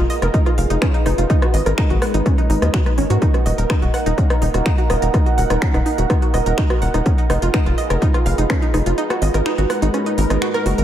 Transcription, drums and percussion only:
0.10 open hi-hat
0.22 cross-stick, closed hi-hat
0.34 kick, closed hi-hat
0.46 cross-stick, closed hi-hat
0.58 open hi-hat
0.70 closed hi-hat
0.82 finger snap, kick, cross-stick, closed hi-hat
0.94 closed hi-hat
1.06 cross-stick, open hi-hat
1.18 closed hi-hat
1.30 kick, closed hi-hat
1.42 cross-stick, closed hi-hat
1.54 open hi-hat
1.66 cross-stick, closed hi-hat
1.78 finger snap, kick, closed hi-hat
1.90 closed hi-hat
2.02 cross-stick, open hi-hat
2.14 closed hi-hat
2.26 kick, cross-stick, closed hi-hat
2.38 closed hi-hat
2.50 open hi-hat
2.62 cross-stick, closed hi-hat
2.74 finger snap, kick, closed hi-hat
2.86 cross-stick, closed hi-hat
2.98 open hi-hat
3.10 closed hi-hat
3.22 kick, closed hi-hat
3.34 cross-stick, closed hi-hat
3.46 open hi-hat
3.58 closed hi-hat
3.70 finger snap, kick, cross-stick, closed hi-hat
3.82 closed hi-hat
3.94 cross-stick, open hi-hat
4.06 closed hi-hat
4.18 kick, closed hi-hat
4.30 cross-stick, closed hi-hat
4.42 open hi-hat
4.54 cross-stick, closed hi-hat
4.66 finger snap, kick, closed hi-hat
4.78 closed hi-hat
4.90 cross-stick, open hi-hat
5.02 closed hi-hat
5.14 kick, cross-stick, closed hi-hat
5.26 closed hi-hat
5.38 open hi-hat
5.50 cross-stick, closed hi-hat
5.62 finger snap, kick, closed hi-hat
5.74 cross-stick, closed hi-hat
5.86 open hi-hat
5.98 closed hi-hat
6.10 kick, cross-stick, closed hi-hat
6.22 closed hi-hat
6.34 cross-stick, open hi-hat
6.46 closed hi-hat
6.58 finger snap, kick, closed hi-hat
6.70 cross-stick, closed hi-hat
6.82 open hi-hat
6.94 cross-stick, closed hi-hat
7.06 kick, closed hi-hat
7.18 closed hi-hat
7.30 cross-stick, open hi-hat
7.42 closed hi-hat
7.54 finger snap, kick, cross-stick, closed hi-hat
7.66 closed hi-hat
7.78 open hi-hat
7.90 cross-stick, closed hi-hat
8.02 kick, closed hi-hat
8.14 cross-stick, closed hi-hat
8.26 open hi-hat
8.38 closed hi-hat
8.50 finger snap, kick, cross-stick, closed hi-hat
8.62 closed hi-hat
8.74 cross-stick, open hi-hat
8.86 closed hi-hat
8.98 closed hi-hat
9.10 cross-stick, closed hi-hat
9.22 open hi-hat
9.34 cross-stick, closed hi-hat
9.46 finger snap, closed hi-hat
9.58 closed hi-hat
9.70 cross-stick, open hi-hat
9.82 closed hi-hat
9.94 cross-stick, closed hi-hat
10.06 closed hi-hat
10.18 open hi-hat
10.30 cross-stick, closed hi-hat
10.42 finger snap, closed hi-hat
10.54 cross-stick, closed hi-hat
10.66 open hi-hat
10.78 closed hi-hat

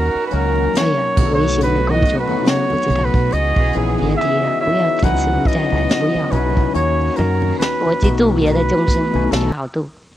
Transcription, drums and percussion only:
0.31 closed hi-hat
0.56 high conga
0.74 snare, closed hi-hat, high conga
1.17 kick, crash, muted conga, low conga
1.43 closed hi-hat
1.58 closed hi-hat, muted conga, low conga
2.02 kick, closed hi-hat, muted conga
2.27 closed hi-hat, high conga
2.46 snare, closed hi-hat, muted conga
2.70 high conga
2.88 closed hi-hat, muted conga, low conga
3.14 kick, closed hi-hat
3.31 closed hi-hat, muted conga
3.56 kick
3.73 closed hi-hat, muted conga
3.98 high conga
5.02 kick, closed hi-hat, muted conga, low conga
5.45 kick, closed hi-hat
5.71 high conga
5.89 snare, closed hi-hat, muted conga
6.14 high conga
6.32 closed hi-hat, muted conga, low conga
6.57 kick, closed hi-hat
6.75 closed hi-hat, muted conga
7.16 closed hi-hat, muted conga
7.42 high conga
7.60 snare, closed hi-hat, high conga
7.85 high conga
8.03 kick, closed hi-hat, muted conga, low conga
8.28 closed hi-hat
8.46 closed hi-hat, muted conga, low conga
8.88 kick, closed hi-hat, muted conga
9.14 closed hi-hat, high conga
9.32 snare, closed hi-hat

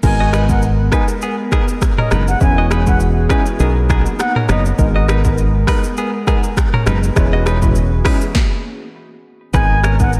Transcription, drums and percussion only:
0.03 kick, crash, shaker
0.33 finger snap, cross-stick, shaker
0.49 kick, shaker
0.62 shaker
0.92 finger snap, kick, cross-stick, shaker
1.08 shaker
1.22 shaker
1.52 finger snap, kick, cross-stick, shaker
1.68 shaker
1.81 finger snap, kick, cross-stick, shaker
1.98 mid tom
2.11 finger snap, cross-stick, shaker
2.28 shaker
2.41 kick, shaker
2.71 finger snap, cross-stick, shaker
2.87 kick, shaker
3.00 shaker
3.29 finger snap, kick, cross-stick, shaker
3.46 shaker
3.60 shaker
3.89 finger snap, kick, cross-stick, shaker
4.06 shaker
4.19 finger snap, cross-stick, shaker
4.36 mid tom
4.49 finger snap, cross-stick, shaker
4.66 shaker
4.78 kick, shaker
5.08 finger snap, cross-stick, shaker
5.24 kick, shaker
5.38 shaker
5.67 finger snap, kick, cross-stick, open hi-hat, shaker
5.84 shaker
5.97 shaker
6.27 finger snap, kick, cross-stick, shaker
6.44 shaker
6.57 finger snap, kick, cross-stick, shaker
6.73 mid tom
6.86 finger snap, cross-stick, shaker
7.03 shaker
7.16 finger snap, kick, cross-stick, shaker
7.46 finger snap, cross-stick, shaker
7.62 kick, mid tom, shaker
7.75 shaker
8.05 finger snap, kick, cross-stick, open hi-hat, shaker
8.21 shaker
8.35 kick, snare
9.54 kick, shaker
9.83 finger snap, cross-stick, shaker
9.99 kick, shaker
10.13 shaker

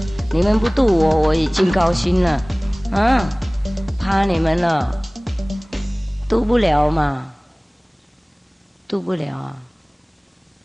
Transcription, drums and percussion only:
0.02 closed hi-hat
0.08 closed hi-hat
0.18 kick, closed hi-hat, open hi-hat, ride
0.31 cross-stick, closed hi-hat
0.42 kick, closed hi-hat, open hi-hat, ride
0.54 cross-stick, snare, closed hi-hat
0.65 kick, clap, closed hi-hat, ride
0.77 closed hi-hat
0.88 cross-stick, snare, open hi-hat, ride
1.00 closed hi-hat
1.11 kick, cross-stick, closed hi-hat, ride
1.23 snare, clap, closed hi-hat
1.34 closed hi-hat, open hi-hat, ride
1.46 cross-stick, closed hi-hat
1.57 clap, closed hi-hat, high tom, ride
1.69 cross-stick, closed hi-hat, high tom
1.81 closed hi-hat, open hi-hat, mid tom, ride
1.86 closed hi-hat
1.93 closed hi-hat, mid tom
2.04 kick, closed hi-hat
2.16 snare, closed hi-hat
2.27 closed hi-hat, open hi-hat
2.39 closed hi-hat
2.50 kick, snare, closed hi-hat
2.61 snare, closed hi-hat
2.73 closed hi-hat, open hi-hat
2.85 closed hi-hat
2.96 kick, closed hi-hat
3.08 snare, closed hi-hat
3.19 closed hi-hat, open hi-hat
3.31 closed hi-hat
3.42 kick, snare, closed hi-hat
3.53 closed hi-hat
3.65 closed hi-hat, open hi-hat
3.77 closed hi-hat
3.88 kick, closed hi-hat, open hi-hat
4.00 closed hi-hat
4.11 kick, closed hi-hat, open hi-hat
4.23 closed hi-hat
4.34 kick, snare, closed hi-hat
4.46 closed hi-hat
4.57 snare, closed hi-hat, open hi-hat
4.70 closed hi-hat
4.81 kick, closed hi-hat
4.93 closed hi-hat
5.04 closed hi-hat, open hi-hat
5.16 closed hi-hat
5.27 kick, snare, closed hi-hat
5.39 closed hi-hat
5.49 closed hi-hat, open hi-hat
5.62 closed hi-hat
5.73 snare, crash

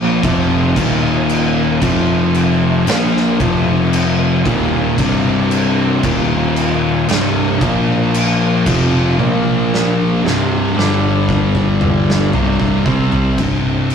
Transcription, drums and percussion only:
0.23 kick, crash
0.76 kick, crash
1.29 crash
1.82 kick, crash
2.34 crash
2.87 snare, crash
3.17 snare
3.40 kick, crash
3.93 crash
4.46 kick, crash
4.98 kick, crash
5.51 crash
6.03 kick, crash
6.56 crash
7.09 snare, crash
7.61 kick, crash
8.14 crash
8.66 kick, crash
9.19 high tom
9.74 snare
10.27 snare
10.79 snare
11.29 kick
11.55 kick
11.81 mid tom
12.10 snare
12.33 floor tom
12.60 kick
12.86 kick
13.12 floor tom
13.38 kick, crash
13.90 crash

